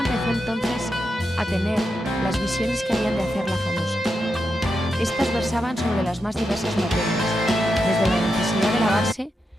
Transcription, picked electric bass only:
X:1
M:4/4
L:1/8
Q:1/4=105
K:Am
V:1 name="Picked electric bass" clef=bass
B,,,2 B,,,2 F,,, F,, A,, C,, | C,,2 C,,2 G,,, G,, A,, E,, | F,,,2 ^D,,2 E,,, B,,, =D,, ^G,,, | A,,,2 A,,, A,,, A,,,2 A,,, G,, |]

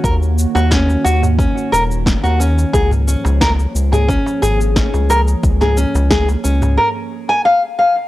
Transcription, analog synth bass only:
X:1
M:4/4
L:1/16
Q:1/4=89
K:Dbmix
V:1 name="Analog synth bass" clef=bass
E,,2 z E,,2 z E,,2 z2 E,,,2 z E,,2 z | D,,2 z D,,2 z D,,2 z2 A,,,2 z D,,2 z | D,,2 z D,,2 z D,,2 z8 |]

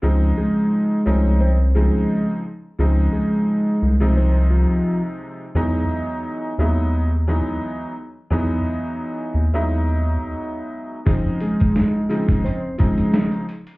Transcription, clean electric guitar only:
X:1
M:4/4
L:1/16
Q:"Swing 16ths" 1/4=87
K:Db
V:1 name="Clean electric guitar"
z2 [A,A]6 [Cc]2 [A,A]3 z3 | z2 [A,A]6 [Cc]2 [F,F]3 z3 | z16 | z16 |
z2 [A,A]6 [Cc]2 [A,A]3 z3 |]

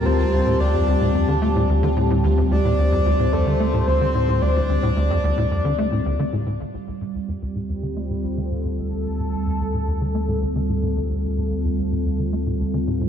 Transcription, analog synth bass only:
X:1
M:4/4
L:1/16
Q:1/4=110
K:Dm
V:1 name="Analog synth bass" clef=bass
D,, D,, D,, A,, D,, F,, D,, A,, F,, D, A, A,, D,, D, A,, A,, | D,, D,, D,, A,, D,, F,, D,, A,, F,, D, A, A,, D,, D, A,, A,, | D,, D,, D,, A,, D,, F,, D,, A,, F,, D, A, A,, D,, D, A,, A,, | D,, D,, D,, A,, D,, F,, D,, A,, F,, D, A, A,, D,, D, A,, A,, |
D,, D,, D,, A,, D,, F,, D,, A,, F,, D, A, A,, D,, D, A,, A,, | D,, D,, D,, A,, D,, F,, D,, A,, F,, D, A, A,, D,, D, A,, A,, |]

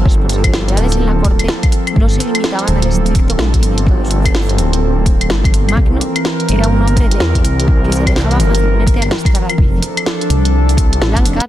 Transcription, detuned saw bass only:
X:1
M:4/4
L:1/8
Q:"Swing 16ths" 1/4=126
K:Gdor
V:1 name="Detuned saw bass" clef=bass
G,,,3 D,,,3 z2 | G,,, z2 D,,,3 B,,, G,,,- | G,,,3 D,,,3 G,,,2 | C,, z2 G,,,3 E,, C,,- |
C,,3 G,,,3 z2 | F,,, z2 C,,3 A,,, F,,, |]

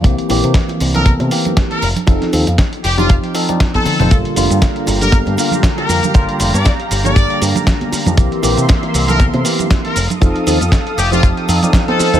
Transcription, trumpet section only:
X:1
M:4/4
L:1/16
Q:"Swing 16ths" 1/4=118
K:Gm
V:1 name="Trumpet section"
z6 z B z4 z B z2 | z6 G F z4 z A3 | z6 z B z4 z B3- | B z2 d z3 d3 z6 |
z6 z B z4 z B z2 | z6 G F z4 z A3 |]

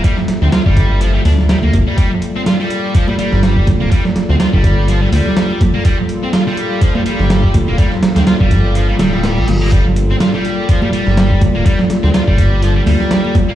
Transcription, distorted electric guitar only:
X:1
M:4/4
L:1/16
Q:"Swing 16ths" 1/4=124
K:Gdor
V:1 name="Distorted electric guitar" clef=bass
G, z2 C F G,3 F, G, D z G, B, z G, | G, z2 C F G,3 F, G, G,4 z B, | G, z2 C F G,3 F, G, G,4 z B, | G, z2 C F G,3 F, G, G,4 z B, |
G, z2 C F G,3 F, G, G,4 z B, | G, z2 C F G,3 F, G, G,4 z B, | G, z2 C F G,3 F, G, G,4 z B, |]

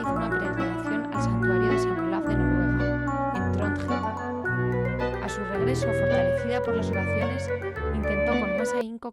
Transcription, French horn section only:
X:1
M:4/4
L:1/16
Q:1/4=109
K:Bm
V:1 name="French horn section"
C E F D E2 D2 C2 F4 E2 | D6 C2 B,2 D2 C A, B,2 | F2 B =c B G A2 G2 ^c4 B2 | ^A2 d2 c2 B G =A2 d4 B2 |]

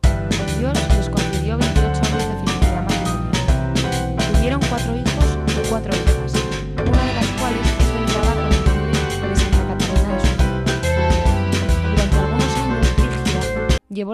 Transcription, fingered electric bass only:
X:1
M:4/4
L:1/8
Q:"Swing" 1/4=139
K:G
V:1 name="Fingered electric bass" clef=bass
G,,,2 D,,2 B,,,2 D,,2 | D,,2 F,,,2 G,,,2 ^A,,, B,,, | C,,2 B,,,2 D,, C,, B,,, ^C,, | D,,2 A,,,2 C,,2 G,,, F,,, |
G,,,2 A,,,2 B,,,2 D,,2 | D,,2 F,,,2 G,,,2 _A,,, B,,, | C,,2 E,,2 F,,2 E,, ^C,, | D,,2 B,,,2 C,, D,, A,,, F,,, |]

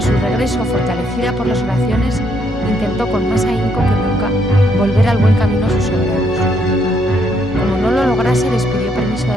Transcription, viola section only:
X:1
M:4/4
L:1/8
Q:1/4=128
K:F#phr
V:1 name="Viola section" clef=bass
F, F, D, F, F, D, F, F, | F, F, C, F, F, C, F, F, | B, B, G, B, B, G, B, B, | F, F, C, F, F, C, F, F, |
F, F, D, F, F, D, F, F, |]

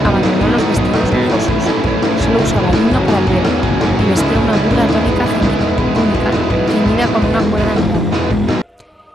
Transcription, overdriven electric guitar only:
X:1
M:4/4
L:1/8
Q:1/4=167
K:E
V:1 name="Overdriven electric guitar"
[B,,D,F,B,D] [B,,D,F,B,D] [B,,D,F,B,D] [B,,D,F,B,D] [B,,D,F,B,D] [B,,D,F,B,D] [B,,D,F,B,D] [A,,E,A,CE] | [A,,E,A,CE] [A,,E,A,CE] [A,,E,A,CE] [A,,E,A,CE] [A,,E,A,CE] [A,,E,A,CE] [A,,E,A,CE] [A,,E,A,CE] | [F,^A,CF] [F,A,CF] [F,A,CF] [F,A,CF] [F,A,CF] [F,A,CF] [F,A,CF] [C,G,CE] | [C,G,CE] [C,G,CE] [C,G,CE] [C,G,CE] [E,G,B,E] [E,G,B,E] [E,G,B,E] [E,G,B,E] |
[E,G,B,E] [E,G,B,E] [E,G,B,E] [E,G,B,E] [E,G,B,E] [E,G,B,E] [E,G,B,E] [E,G,B,E] | [E,G,B,] [E,G,] [E,G,B,] [E,G,] [E,G,] [E,G,B,] [E,G,] [B,,D,F,] |]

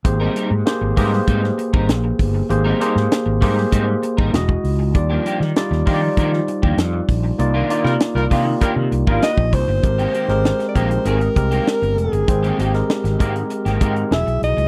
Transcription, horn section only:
X:1
M:4/4
L:1/16
Q:1/4=98
K:Ablyd
V:1 name="Horn section"
z16 | z16 | z16 | z3 [G,FB] z [G,FB] z2 [G,FB] z2 [G,FB]3 z2 |
z16 | z16 |]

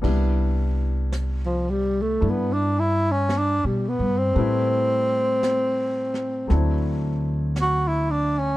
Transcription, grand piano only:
X:1
M:4/4
L:1/8
Q:"Swing" 1/4=56
K:C
V:1 name="Grand piano"
[G,B,DE]4 [DE]4 | [G,A,CEB]4 [^F,A,CDE]4 |]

